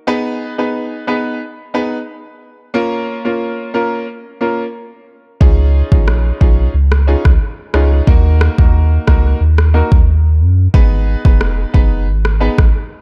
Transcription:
0.07 grand piano B3 D#4 G#4 B4
0.58 grand piano B3 D#4 G#4 B4
1.07 grand piano B3 D#4 G#4 B4
1.74 grand piano B3 D#4 G#4 B4
2.74 grand piano A#3 C#4 F4 A#4
3.25 grand piano A#3 C#4 F4 A#4
3.74 grand piano A#3 C#4 F4 A#4
4.41 grand piano A#3 C#4 F4 A#4
5.41 sub bass C#2, grand piano C#4 D#4 F4 G#4, kick
5.91 sub bass A#1, grand piano C#4 D#4 F4 G#4, kick
6.08 cross-stick
6.41 sub bass B1, grand piano C#4 D#4 F4 G#4, kick
6.74 sub bass C#2
6.92 cross-stick
7.07 grand piano C#4 D#4 F4 G#4
7.25 sub bass C#2, kick, cross-stick
7.74 sub bass C#2, grand piano C#4 D#4 F4 G#4, cross-stick
8.07 sub bass D#2, grand piano A#3 D#4 F#4 A#4, kick
8.41 cross-stick
8.58 sub bass D#2, grand piano A#3 D#4 F#4 A#4, kick
9.07 sub bass C#2, grand piano A#3 D#4 F#4 A#4, kick, cross-stick
9.41 sub bass D#2
9.58 cross-stick
9.74 grand piano A#3 D#4 F#4 A#4
9.92 sub bass D#2, kick
10.41 sub bass F#2
10.74 sub bass G#1, grand piano B3 D#4 G#4 B4, kick
11.25 sub bass F1, grand piano B3 D#4 G#4 B4, kick
11.41 cross-stick
11.74 sub bass F#1, grand piano B3 D#4 G#4 B4, kick
12.07 sub bass G#1
12.25 cross-stick
12.40 grand piano B3 D#4 G#4 B4
12.58 sub bass G#1, kick, cross-stick

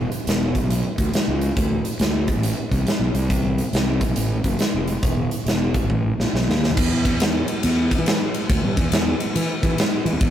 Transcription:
0.12 closed hi-hat
0.27 fingered electric bass E1, snare, closed hi-hat
0.55 kick, closed hi-hat
0.62 fingered electric bass B1
0.70 closed hi-hat
0.98 fingered electric bass D2, kick, closed hi-hat
1.14 snare, closed hi-hat
1.28 fingered electric bass C#2
1.41 closed hi-hat
1.57 fingered electric bass D2, kick, closed hi-hat
1.85 closed hi-hat
1.99 fingered electric bass D2, snare, closed hi-hat
2.28 kick, closed hi-hat
2.35 fingered electric bass A1
2.43 closed hi-hat
2.71 fingered electric bass C2, kick, closed hi-hat
2.87 snare, closed hi-hat
2.99 fingered electric bass B1
3.14 fingered electric bass C2, closed hi-hat
3.30 kick, closed hi-hat
3.58 closed hi-hat
3.73 fingered electric bass C2, snare, closed hi-hat
4.01 kick, closed hi-hat
4.08 fingered electric bass B1
4.16 fingered electric bass A1, closed hi-hat
4.44 fingered electric bass F#1, kick, closed hi-hat
4.59 snare, closed hi-hat
4.74 fingered electric bass F1
4.88 closed hi-hat
5.03 fingered electric bass E1, kick, closed hi-hat
5.31 closed hi-hat
5.46 fingered electric bass E1, snare, closed hi-hat
5.74 kick, closed hi-hat
5.83 fingered electric bass G#1
5.90 fingered electric bass A1, kick
6.18 fingered electric bass A#1, snare
6.33 fingered electric bass B1, snare
6.48 fingered electric bass D#2, snare
6.64 snare
6.70 floor tom
6.77 fingered electric bass E2, kick, crash
7.05 kick, ride
7.20 snare, ride
7.48 ride
7.63 fingered electric bass E2, ride
7.91 kick, ride
7.99 fingered electric bass E3
8.06 snare, ride
8.34 ride
8.49 fingered electric bass D2, kick, ride
8.64 fingered electric bass G2
8.77 fingered electric bass E2, kick, ride
8.92 fingered electric bass E2, snare, ride
9.20 ride
9.36 fingered electric bass E3, ride
9.63 fingered electric bass E3, kick, ride
9.78 snare, ride
10.05 fingered electric bass E3, ride
10.13 fingered electric bass E2
10.21 fingered electric bass E2, kick, ride

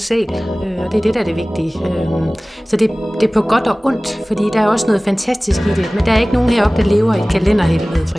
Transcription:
0.27 tonewheel organ E2 F#3 G#3 B3 D#4
0.77 tonewheel organ E2 F#3 G#3 B3 E4
1.25 tonewheel organ E2 F#3 G#3 B3 D#4
1.74 tonewheel organ E2 F#3 G#3 B3 C#4
2.57 tonewheel organ B3 D#4
2.89 tonewheel organ E3 G#3 B3 D#4
3.39 tonewheel organ E3 G#3 B3 E4
3.88 tonewheel organ E3 G#3 B3 D#4
4.36 tonewheel organ E3 G#3 B3 F#4
5.17 tonewheel organ B3 D#4
5.50 fretless electric bass E2, tonewheel organ F#3 A3 B3 D4, kick, crash
5.82 tonewheel organ B3 E4, cross-stick, ride
5.98 fretless electric bass E2, tonewheel organ F#3 A3 B3 E4, kick, ride
6.16 kick, cross-stick, ride
6.33 fretless electric bass B1
6.47 tonewheel organ F#3 A3 B3 D4, cross-stick, ride
6.65 fretless electric bass E2, kick, ride
6.81 kick, cross-stick, ride
6.99 fretless electric bass A2
7.13 tonewheel organ F#3 A3 B3 D4, ride
7.30 fretless electric bass E3, kick, cross-stick, ride
7.46 tonewheel organ F#3 A3 B3 C#4, kick, ride
7.63 fretless electric bass E2, cross-stick
7.79 ride
7.95 fretless electric bass E2, kick, cross-stick, ride

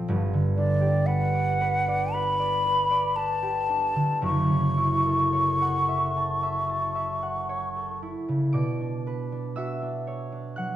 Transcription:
Already playing: harp F3 C4 A4 C5 D5
0.08 harp G1 G2
0.33 harp D3
0.57 harp D4, flute D5
0.81 harp G4
1.06 harp B4, flute F#5
1.34 harp D5
1.61 harp B4
1.88 harp D5
2.14 harp B4, flute B5
2.40 harp D5
2.66 harp B4
2.91 harp D5
3.16 harp B4, flute A5
3.43 harp G4
3.70 harp D4
3.96 harp D3
4.22 harp F#1 F#2, flute C#6
4.50 harp C#3
4.77 harp E4
5.05 harp A4
5.33 harp C#5
5.62 harp F#5
5.88 harp E5
6.17 harp A5
6.43 harp E5
6.69 harp A5
6.95 harp E5
7.23 harp F#5
7.49 harp C#5
7.76 harp A4
8.03 harp E4
8.28 harp C#3
8.53 harp B2 D5 D6
8.81 harp D4
9.07 harp B4
9.32 harp D4
9.56 harp F#4 E5 E6
9.82 harp D4
10.07 harp C#5
10.32 harp D4
10.56 harp F#3 F#5 F#6

